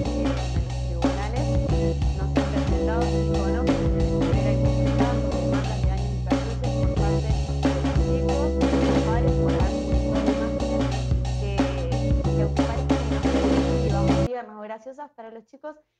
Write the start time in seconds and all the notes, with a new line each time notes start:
0.04 B1 B2 A3 D4 C#5, open hi-hat
0.25 snare
0.37 open hi-hat
0.56 kick
0.70 open hi-hat
1.02 snare, open hi-hat
1.23 closed hi-hat
1.36 B2 A3 D4 C#5, open hi-hat
1.55 kick
1.69 C#2 C#3 G3 E4 B4, kick, open hi-hat
2.02 kick, open hi-hat
2.21 C#2
2.36 snare, open hi-hat
2.56 snare
2.67 C#2 C#3 G3, kick, open hi-hat
2.71 E4 B4
3.01 open hi-hat
3.34 C#2, open hi-hat
3.67 G1, snare, open hi-hat
3.86 kick
4.00 kick, open hi-hat
4.21 snare
4.31 B1 B2 A3, kick, open hi-hat
4.36 D4 C#5
4.65 kick, open hi-hat
4.85 snare
4.98 snare, open hi-hat
5.31 B1 B2 A3 D4 C#5, open hi-hat
5.52 snare
5.64 open hi-hat
5.83 kick
5.97 open hi-hat
6.30 snare, open hi-hat
6.50 closed hi-hat
6.63 B2 A3 D4 C#5, open hi-hat
6.83 kick
6.96 C#2 C#3 G3 E4 B4, kick, open hi-hat
7.29 kick, open hi-hat
7.48 C#2
7.63 snare, open hi-hat
7.84 snare
7.94 C#2 C#3 G3, kick, open hi-hat
7.98 E4 B4
8.29 open hi-hat
8.61 snare, open hi-hat
8.70 snare, open hi-hat
8.81 snare, open hi-hat
8.87 snare, open hi-hat
8.95 snare, open hi-hat
9.13 kick
9.27 kick, open hi-hat
9.48 snare
9.59 B1 B2 A3, kick, open hi-hat
9.63 D4 C#5
9.92 kick, open hi-hat
10.13 B1, snare
10.26 snare, open hi-hat
10.59 B1 B2 A3 D4 C#5, open hi-hat
10.79 snare
10.92 open hi-hat
11.11 kick
11.25 open hi-hat
11.58 snare, open hi-hat
11.78 closed hi-hat
11.91 B2 A3 D4 C#5, open hi-hat
12.11 kick
12.24 C#2 C#3 G3 E4 B4, open hi-hat
12.57 snare, open hi-hat
12.75 C#2, closed hi-hat
12.89 snare, open hi-hat
13.11 snare
13.23 C#2 C#3 G3 E4 B4, snare, open hi-hat
13.32 snare, open hi-hat
13.42 snare, open hi-hat
13.49 snare, open hi-hat
13.56 snare, open hi-hat
13.87 C#3 G3, open hi-hat
13.92 E4 C#5
14.08 snare, open hi-hat